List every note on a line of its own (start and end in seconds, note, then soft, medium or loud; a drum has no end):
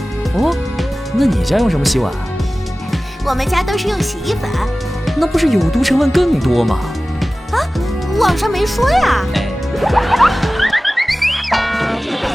0.00 3.43 E3 medium
0.00 1.30 B3 medium
0.00 3.43 C#4 medium
0.00 0.27 G#4 medium
0.00 1.30 G#4 medium
0.12 0.23 G#1 medium
0.12 closed hi-hat soft
0.25 0.78 B4 loud
0.25 kick loud
0.25 closed hi-hat medium
0.39 0.50 C#2 medium
0.39 closed hi-hat soft
0.52 0.63 C#2 medium
0.52 closed hi-hat medium
0.65 0.76 C#2 medium
0.65 closed hi-hat soft
0.79 1.34 C#5 loud
0.79 kick loud
0.79 snare loud
0.79 closed hi-hat medium
0.92 closed hi-hat soft
1.05 1.17 C#2 medium
1.05 closed hi-hat medium
1.19 1.30 G#1 medium
1.19 closed hi-hat soft
1.32 3.44 A3 medium
1.32 3.44 F#4 medium
1.32 1.87 B4 loud
1.32 kick loud
1.32 closed hi-hat medium
1.46 1.57 F#1 medium
1.46 closed hi-hat soft
1.59 1.70 F#1 medium
1.59 closed hi-hat medium
1.72 1.84 F#1 medium
1.72 closed hi-hat soft
1.86 2.14 A4 loud
1.86 kick loud
1.86 snare loud
1.86 closed hi-hat medium
1.99 closed hi-hat soft
2.13 2.24 F#1 medium
2.13 2.66 F#4 medium
2.13 closed hi-hat medium
2.26 2.37 F#1 medium
2.26 closed hi-hat soft
2.39 kick loud
2.39 closed hi-hat medium
2.53 2.64 F#1 medium
2.53 closed hi-hat soft
2.66 2.77 F#1 medium
2.66 closed hi-hat medium
2.80 2.91 F#1 medium
2.80 closed hi-hat soft
2.93 kick loud
2.93 snare loud
2.93 closed hi-hat medium
3.06 closed hi-hat soft
3.20 3.31 F#1 medium
3.20 closed hi-hat medium
3.33 3.44 F#1 medium
3.33 closed hi-hat soft
3.46 5.59 D#3 medium
3.46 5.59 G#3 medium
3.46 5.59 B3 medium
3.46 7.71 F#4 medium
3.46 3.96 F#4 medium
3.46 kick loud
3.46 closed hi-hat medium
3.60 3.71 G#1 medium
3.60 closed hi-hat soft
3.73 3.84 G#1 loud
3.73 closed hi-hat medium
3.87 3.98 G#1 medium
3.87 closed hi-hat soft
4.00 4.55 G#4 loud
4.00 kick loud
4.00 snare loud
4.00 closed hi-hat medium
4.14 closed hi-hat soft
4.27 4.38 G#2 medium
4.27 closed hi-hat medium
4.40 4.51 G#2 medium
4.40 closed hi-hat soft
4.54 5.09 B4 loud
4.54 kick loud
4.54 closed hi-hat medium
4.67 4.78 G#1 medium
4.67 closed hi-hat soft
4.80 4.92 G#1 medium
4.80 closed hi-hat medium
4.94 5.05 G#1 medium
4.94 closed hi-hat soft
5.07 5.60 D#5 loud
5.07 kick loud
5.07 snare loud
5.07 closed hi-hat medium
5.21 closed hi-hat soft
5.34 5.45 G#1 medium
5.34 closed hi-hat medium
5.47 5.59 G#2 medium
5.47 closed hi-hat soft
5.61 7.73 D#3 medium
5.61 7.73 A#3 medium
5.61 7.73 C#4 medium
5.61 6.11 C#5 loud
5.61 kick loud
5.61 closed hi-hat medium
5.74 5.85 D#2 medium
5.74 closed hi-hat soft
5.88 5.99 D#2 loud
5.88 closed hi-hat medium
6.01 6.12 D#2 medium
6.01 closed hi-hat soft
6.14 6.26 C#5 medium
6.14 kick loud
6.14 snare loud
6.14 closed hi-hat medium
6.28 closed hi-hat soft
6.41 6.52 D#2 medium
6.41 6.91 F#4 medium
6.41 closed hi-hat medium
6.55 6.66 D#2 medium
6.55 closed hi-hat soft
6.68 kick loud
6.68 closed hi-hat medium
6.81 6.93 D#2 medium
6.81 closed hi-hat soft
6.95 7.06 D#2 medium
6.95 closed hi-hat medium
7.08 7.19 D#2 medium
7.08 closed hi-hat soft
7.22 kick loud
7.22 snare loud
7.22 closed hi-hat medium
7.35 closed hi-hat soft
7.48 7.59 D#2 medium
7.48 closed hi-hat medium
7.62 7.73 D#2 medium
7.62 closed hi-hat soft
7.75 8.12 C#3 medium
7.75 9.87 E3 medium
7.75 8.12 G#3 medium
7.75 9.87 B3 medium
7.75 10.71 C#4 medium
7.75 8.12 C#4 medium
7.75 8.12 E4 medium
7.75 8.14 F#4 medium
7.75 9.87 G#4 medium
7.75 8.12 B4 loud
7.75 kick loud
7.75 closed hi-hat medium
7.89 8.00 C#2 medium
7.89 closed hi-hat soft
8.02 8.13 C#2 medium
8.02 closed hi-hat medium
8.14 8.27 C#2 medium
8.14 8.52 C#3 medium
8.14 8.52 G#3 medium
8.14 8.52 C#4 medium
8.14 8.30 E4 medium
8.14 8.52 E4 medium
8.14 8.52 B4 medium
8.14 closed hi-hat soft
8.29 8.82 G#4 medium
8.29 kick loud
8.29 snare loud
8.29 clap medium
8.29 closed hi-hat medium
8.42 closed hi-hat soft
8.55 8.67 G#1 medium
8.55 8.93 C#3 medium
8.55 8.93 G#3 medium
8.55 8.93 C#4 medium
8.55 8.93 E4 medium
8.55 8.93 B4 loud
8.55 closed hi-hat medium
8.69 8.80 G#1 medium
8.69 closed hi-hat soft
8.82 9.32 B4 loud
8.82 kick loud
8.82 closed hi-hat medium
8.96 9.07 C#2 medium
8.96 9.10 C#3 medium
8.96 9.10 G#3 medium
8.96 9.10 C#4 medium
8.96 9.10 E4 medium
8.96 9.10 B4 medium
8.96 closed hi-hat soft
9.09 9.20 C#2 medium
9.09 closed hi-hat medium
9.23 9.34 C#2 medium
9.23 9.46 C#3 medium
9.23 9.46 G#3 medium
9.23 9.46 C#4 medium
9.23 9.46 E4 medium
9.23 9.46 B4 loud
9.23 closed hi-hat soft
9.36 9.91 C#5 loud
9.36 kick loud
9.36 snare loud
9.36 clap medium
9.36 closed hi-hat medium
9.49 9.86 C#3 medium
9.49 9.86 G#3 medium
9.49 9.86 C#4 medium
9.49 9.86 E4 medium
9.49 9.86 B4 loud
9.49 closed hi-hat soft
9.63 9.74 C#2 medium
9.63 closed hi-hat medium
9.76 9.87 G#1 medium
9.76 closed hi-hat soft
9.89 10.71 E3 medium
9.89 10.26 F#3 medium
9.89 10.71 A3 medium
9.89 10.26 C#4 medium
9.89 10.26 E4 medium
9.89 10.71 F#4 medium
9.89 10.26 A4 loud
9.89 10.43 B4 loud
9.89 kick loud
9.89 closed hi-hat medium
10.03 10.14 F#1 medium
10.03 closed hi-hat soft
10.16 10.27 F#1 loud
10.16 closed hi-hat medium
10.30 10.41 F#1 medium
10.30 10.67 F#3 medium
10.30 10.67 C#4 medium
10.30 10.67 E4 medium
10.30 10.67 A4 medium
10.30 closed hi-hat soft
10.43 10.71 A4 loud
10.43 kick loud
10.43 snare loud
10.43 clap medium
10.43 closed hi-hat medium
10.56 closed hi-hat soft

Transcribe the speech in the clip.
哦，那你家用什么洗碗？我们家都是用洗衣粉。那不是有毒成分更多吗？啊，网上没说呀。哎，